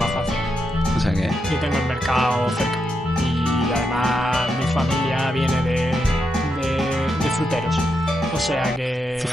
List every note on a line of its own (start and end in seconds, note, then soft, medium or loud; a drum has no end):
0.00 0.12 C#2 medium
0.00 0.20 B3 soft
0.00 0.19 E4 soft
0.00 0.18 G#4 medium
0.00 0.26 B4 medium
0.00 0.26 D5 medium
0.13 0.26 B1 medium
0.13 floor tom medium
0.27 0.63 A1 medium
0.27 0.47 E3 medium
0.27 0.48 A3 medium
0.27 0.48 C#4 medium
0.27 0.43 A4 medium
0.27 1.41 C#5 medium
0.27 kick medium
0.27 snare medium
0.27 low agogo medium
0.27 maracas medium
0.31 0.48 A4 medium
0.31 1.42 A4 medium
0.43 0.71 G#4 medium
0.43 snare soft
0.57 0.77 A3 soft
0.57 0.76 C#4 soft
0.57 0.76 A4 soft
0.57 maracas medium
0.72 1.28 E2 medium
0.72 1.01 A4 medium
0.85 kick medium
0.85 snare medium
0.85 low agogo medium
0.85 maracas medium
1.14 1.34 A3 soft
1.14 1.33 C#4 soft
1.14 muted clean electric guitar stroke soft
1.14 maracas medium
1.29 1.59 G#4 medium
1.29 snare medium
1.29 low agogo medium
1.44 1.89 E1 medium
1.44 1.62 E3 medium
1.44 1.62 B3 medium
1.44 1.63 D4 medium
1.44 1.63 G#4 medium
1.44 1.99 G#4 medium
1.44 2.00 B4 medium
1.44 kick medium
1.44 maracas medium
1.61 1.88 F#4 medium
1.71 1.92 B3 soft
1.71 1.91 D4 soft
1.71 1.90 G#4 soft
1.71 snare medium
1.71 low agogo medium
1.71 maracas medium
1.89 2.16 E4 medium
2.01 2.14 E1 medium
2.01 2.56 G#4 medium
2.01 2.55 B4 medium
2.01 kick medium
2.01 maracas medium
2.15 2.31 F#4 medium
2.15 snare medium
2.15 low agogo medium
2.29 2.53 G#1 medium
2.29 2.49 B3 soft
2.29 2.58 E4 medium
2.29 2.48 G#4 soft
2.29 maracas medium
2.47 snare medium
2.57 2.94 A1 medium
2.57 2.77 E3 medium
2.57 2.77 A3 medium
2.57 2.78 C#4 medium
2.57 3.42 E4 medium
2.57 3.48 A4 loud
2.57 2.78 A4 medium
2.57 kick medium
2.57 snare medium
2.57 low agogo medium
2.57 maracas medium
2.61 2.75 A4 medium
2.76 3.03 G#4 medium
2.87 3.07 A3 soft
2.87 3.06 A4 soft
2.87 maracas medium
3.04 3.59 E2 medium
3.04 3.32 A4 medium
3.16 kick medium
3.16 snare medium
3.16 low agogo medium
3.16 maracas medium
3.34 3.61 A4 medium
3.45 3.65 A3 soft
3.45 3.64 C#4 soft
3.45 4.29 D4 medium
3.45 4.35 F#4 medium
3.45 3.64 A4 soft
3.45 maracas medium
3.61 3.90 G#4 medium
3.61 snare medium
3.61 low agogo medium
3.73 4.21 B1 medium
3.73 3.92 A3 medium
3.73 3.93 D4 medium
3.73 3.93 F#4 medium
3.73 kick medium
3.73 maracas medium
3.91 4.18 F#4 medium
4.02 4.23 D4 soft
4.02 4.21 F#4 soft
4.02 snare medium
4.02 low agogo medium
4.02 maracas medium
4.21 4.47 E4 medium
4.33 4.45 B1 medium
4.33 4.47 B4 medium
4.33 4.47 D5 medium
4.33 kick medium
4.33 maracas medium
4.47 4.61 F#4 medium
4.47 4.60 C#5 medium
4.47 4.61 E5 medium
4.47 snare medium
4.47 low agogo medium
4.61 4.84 E2 medium
4.61 4.79 F#4 medium
4.61 4.88 B4 medium
4.61 4.88 D5 medium
4.61 muted clean electric guitar stroke medium
4.61 maracas medium
4.78 snare medium
4.89 5.25 A1 medium
4.89 5.08 E3 medium
4.89 5.08 A3 medium
4.89 5.09 C#4 medium
4.89 6.01 A4 medium
4.89 5.05 A4 medium
4.89 5.09 A4 medium
4.89 6.01 C#5 loud
4.89 kick medium
4.89 snare medium
4.89 low agogo medium
4.89 maracas medium
5.06 5.33 G#4 medium
5.18 5.38 A3 soft
5.18 5.37 C#4 soft
5.18 5.37 A4 soft
5.18 maracas medium
5.35 5.91 E2 medium
5.35 5.63 A4 medium
5.48 kick medium
5.48 snare medium
5.48 low agogo medium
5.48 maracas medium
5.65 muted clean electric guitar stroke medium
5.76 5.96 A3 soft
5.76 5.96 C#4 soft
5.76 5.95 A4 soft
5.76 maracas medium
5.92 6.20 E4 medium
5.92 snare medium
5.92 low agogo medium
6.05 6.51 E1 medium
6.05 6.24 E3 medium
6.05 6.25 B3 medium
6.05 6.25 D4 medium
6.05 7.18 G#4 medium
6.05 6.25 G#4 medium
6.05 7.22 B4 medium
6.05 kick medium
6.05 maracas medium
6.21 6.49 F#4 medium
6.34 6.54 B3 soft
6.34 6.53 D4 soft
6.34 snare medium
6.34 low agogo medium
6.34 maracas medium
6.51 6.78 E4 medium
6.62 6.75 E1 medium
6.62 kick medium
6.62 snare soft
6.62 maracas medium
6.78 6.92 F#4 medium
6.78 snare medium
6.78 low agogo medium
6.91 7.14 E1 medium
6.91 7.11 B3 soft
6.91 7.11 D4 soft
6.91 7.20 E4 medium
6.91 7.10 G#4 medium
6.91 maracas medium
7.07 snare medium
7.20 7.55 A1 medium
7.20 7.39 E3 medium
7.20 7.39 A3 medium
7.20 8.05 E4 medium
7.20 7.36 A4 medium
7.20 7.40 A4 medium
7.20 8.08 A4 medium
7.20 muted clean electric guitar stroke medium
7.20 kick medium
7.20 snare medium
7.20 low agogo medium
7.20 maracas medium
7.37 7.64 G#4 medium
7.50 7.69 A3 soft
7.50 7.69 C#4 soft
7.50 7.68 A4 soft
7.50 maracas medium
7.65 8.20 E2 medium
7.65 7.92 A4 medium
7.78 kick medium
7.78 snare medium
7.78 low agogo medium
7.78 maracas medium
7.93 8.21 A4 medium
8.08 8.27 A3 soft
8.08 8.26 C#4 soft
8.08 8.26 A4 soft
8.08 8.76 B4 medium
8.08 8.76 D5 medium
8.08 maracas medium
8.22 8.50 G#4 medium
8.22 snare medium
8.22 low agogo medium
8.35 8.76 B1 medium
8.35 8.54 F#3 medium
8.35 8.55 D4 medium
8.35 muted clean electric guitar stroke medium
8.35 kick medium
8.35 maracas medium
8.50 8.76 F#4 medium
8.64 8.76 A3 soft
8.64 8.76 D4 soft
8.64 8.76 F#4 soft
8.64 snare medium
8.64 low agogo medium
8.64 maracas medium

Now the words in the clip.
más fácil. O sea que... Yo tengo el mercado cerca y además mi familia viene de, de, fruteros. O sea que